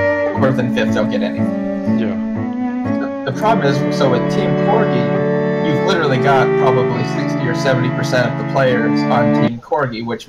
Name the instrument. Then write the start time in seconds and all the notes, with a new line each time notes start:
cello
Already playing: D4 A#4
0.36 A2 A3 C#4
0.87 A2 A3
1.37 A2 G3 A3
1.86 A2 A3
2.35 A2 A3 B3
2.85 A2 A3 C#4
3.33 D3 F#3 A3 D4
4.05 E4
4.26 F#4
5.16 A4
6.03 C#3 E3 G4
6.94 F#4
7.18 D4
7.39 E4
8.68 D3 A3 D4
9.37 E4